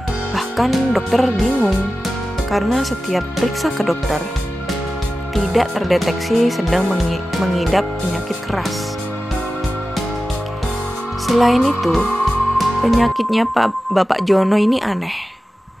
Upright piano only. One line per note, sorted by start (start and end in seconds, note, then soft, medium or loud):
0.07 0.54 A#3 medium
0.07 0.55 F#4 medium
0.07 0.55 G#4 medium
0.73 1.20 A#3 medium
0.73 1.20 F#4 medium
0.73 1.21 A#4 medium
1.38 1.86 A#3 medium
1.38 1.86 F#4 medium
1.38 1.87 G#4 medium
2.05 2.38 A#3 medium
2.05 2.38 F#4 medium
2.05 2.39 A#4 medium
2.38 3.33 C#3 medium
2.38 3.17 C#4 medium
2.38 3.17 F4 medium
2.38 3.18 G#4 loud
3.36 3.84 C#4 medium
3.36 3.85 F4 medium
3.36 3.85 G#4 medium
4.03 4.50 C#4 medium
4.03 4.50 F4 medium
4.03 4.51 A#4 medium
4.68 5.16 C#4 medium
4.68 5.16 F4 medium
4.68 5.17 G#4 loud
5.34 6.30 E3 medium
5.34 5.82 B3 medium
5.34 5.82 E4 medium
5.34 5.82 G#4 medium
6.00 6.48 B3 medium
6.00 6.48 E4 medium
6.00 6.49 G#4 medium
6.67 7.14 B3 medium
6.67 7.14 E4 medium
6.67 7.15 G#4 loud
7.32 7.66 B3 medium
7.32 7.66 E4 medium
7.32 7.67 A#4 loud
7.65 8.61 G#2 medium
7.65 8.45 C4 medium
7.65 8.45 D#4 medium
7.65 8.45 G#4 loud
8.64 9.11 C4 medium
8.64 9.12 D#4 medium
8.64 9.12 G#4 medium
9.30 9.78 C4 medium
9.30 9.78 D#4 medium
9.30 9.78 F#4 medium
9.95 10.43 C4 medium
9.95 10.44 D#4 medium
9.95 10.44 G#4 loud
9.95 10.27 G#5 medium
10.30 10.60 D#5 medium
10.62 11.09 A#3 medium
10.62 11.10 F#4 medium
10.62 11.10 G#4 medium
11.28 11.75 A#3 medium
11.28 11.75 F#4 medium
11.28 11.76 A#4 loud
11.93 12.41 A#3 medium
11.93 12.41 F#4 medium
11.93 12.42 G#4 loud
12.60 12.93 A#3 medium
12.60 12.93 F#4 medium
12.60 12.93 G#4 medium
12.93 13.12 C#3 medium
12.93 13.12 C#4 medium
12.93 13.12 F4 medium
12.93 13.12 G#4 loud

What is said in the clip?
Bahkan dokter bingung karena setiap periksa ke dokter tidak terdeteksi sedang mengidap penyakit keras. Selain itu, penyakitnya Pak Bapak Jono ini aneh.